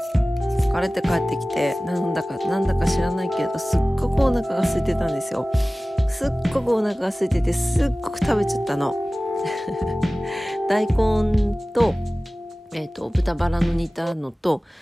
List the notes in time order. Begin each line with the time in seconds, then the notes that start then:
Already playing: F4 D#5 E5 F5 E6
0.13 A#1 F5, kick, shaker
0.16 F4, shaker
0.40 G4 G5, shaker
0.59 kick, closed hi-hat, shaker
0.85 shaker
1.03 A#1 A4 A5, snare, shaker
1.07 shaker
1.31 shaker
1.50 F4 F5, closed hi-hat, shaker
1.76 shaker
1.95 shaker
2.20 shaker
2.22 shaker
2.37 G4 G5, closed hi-hat, shaker
2.41 shaker
2.62 F1, shaker
2.84 A4 A5, shaker
2.86 snare, shaker
3.10 shaker
3.30 E5 E6, closed hi-hat, shaker
3.53 shaker
3.71 F1 G4 G5, kick, shaker
3.75 shaker
3.99 shaker
4.01 shaker
4.13 E5
4.17 F4 F5, kick, closed hi-hat, shaker
4.43 E5 E6, shaker
4.61 F1, snare, shaker
4.66 shaker
4.88 shaker
5.08 closed hi-hat, shaker
5.33 shaker
5.54 kick, shaker
5.79 shaker
5.81 shaker
5.97 kick, closed hi-hat, shaker
5.99 shaker
6.22 E1, shaker
6.25 shaker
6.44 snare, shaker
6.68 shaker
6.90 closed hi-hat, shaker
7.12 shaker
7.14 shaker
7.30 A#1 F4, kick, shaker
7.33 F5, shaker
7.58 shaker
7.60 shaker
7.76 F4 F5, kick, closed hi-hat, shaker
8.02 shaker
8.20 A#1 G4 G5, snare, shaker
8.24 shaker
8.48 shaker
8.66 F4 F5, closed hi-hat, shaker
8.92 shaker
9.12 A4 A5, shaker
9.37 shaker
9.39 shaker
9.54 closed hi-hat, shaker
9.57 shaker
9.79 F1, shaker
10.01 snare, shaker
10.26 shaker
10.46 G4 G5, closed hi-hat, shaker
10.70 shaker
10.88 F1 F4 F5, kick, shaker
10.91 shaker
11.15 shaker
11.18 shaker
11.34 kick, closed hi-hat, shaker
11.59 shaker
11.61 shaker
11.77 F1, snare, shaker
11.83 shaker
12.05 shaker
12.25 closed hi-hat, shaker
12.50 shaker
12.71 shaker
12.95 shaker
12.98 shaker
13.13 kick, closed hi-hat, shaker
13.16 shaker
13.38 E1, shaker
13.60 snare, shaker
13.85 shaker
14.03 C5 C6, closed hi-hat, shaker